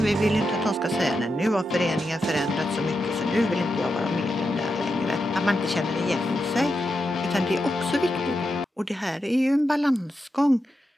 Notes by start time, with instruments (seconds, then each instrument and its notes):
Already playing: picked electric bass G1, clean electric guitar G2 D3 G3 A#3 D4 A#4, transistor combo organ G4 A#4 D5 A#5
0.13 picked electric bass G1, clean electric guitar D3 G3 A#3 D4 A#4, muted overdriven electric guitar stroke, open hi-hat
0.17 clean electric guitar G2
0.40 clean electric guitar F3 G3 C4 F4 A4, overdriven electric guitar A3 C4 F4, transistor combo organ C5 F5 A5
0.66 muted overdriven electric guitar stroke
0.92 overdriven electric guitar A3 C4 F4
1.19 muted overdriven electric guitar stroke
1.46 muted overdriven electric guitar stroke
1.71 overdriven electric guitar A3 C4 F4
1.97 muted overdriven electric guitar stroke, snare
2.23 clean electric guitar F3 G3 C4 F4 A4, muted overdriven electric guitar stroke, snare
2.36 snare
2.48 overdriven electric guitar G3 A#3 D4 A#4, transistor combo organ G4 A#4 D5 A#5
2.75 overdriven electric guitar A#3 D4 A#4
3.01 overdriven electric guitar G3 A#3 D4 A#4
3.27 overdriven electric guitar G3 A#3 D4 A#4
3.51 overdriven electric guitar G3 A#3 D4 A#4
3.77 overdriven electric guitar G3 A#3 D4 A#4
4.03 overdriven electric guitar G3 A#3 D4 A#4
4.29 overdriven electric guitar A#3 D4 A#4
4.55 overdriven electric guitar G3 A#3 D4 A#4
4.81 overdriven electric guitar A#3 D4 A#4
5.06 overdriven electric guitar G3 A#3 D4 A#4
5.33 overdriven electric guitar G3 A#3 D4 A#4
5.58 overdriven electric guitar G3 A#3 D4 A#4
5.84 overdriven electric guitar G3 A#3 D4 A#4
6.10 overdriven electric guitar G3 A#3 D4 A#4
6.36 overdriven electric guitar A#3 D4 A#4
6.61 overdriven electric guitar F3 C4 F4 A4, transistor combo organ A3 C5 F5 A5
6.88 overdriven electric guitar C4 F4 A4
7.14 overdriven electric guitar F3 C4 F4 A4
7.39 overdriven electric guitar F3 C4 F4 A4
7.64 overdriven electric guitar F3 C4 F4 A4
7.90 overdriven electric guitar F3 C4 F4 A4
8.16 overdriven electric guitar F3 C4 F4 A4
8.42 overdriven electric guitar C4 F4 A4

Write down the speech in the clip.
Vi vill ju inte att de ska säga att nu har föreningen förändrats så mycket så nu vill inte jag vara medlem där längre. Att man inte känner igen sig. Utan det är också viktigt. Och det här är ju en balansgång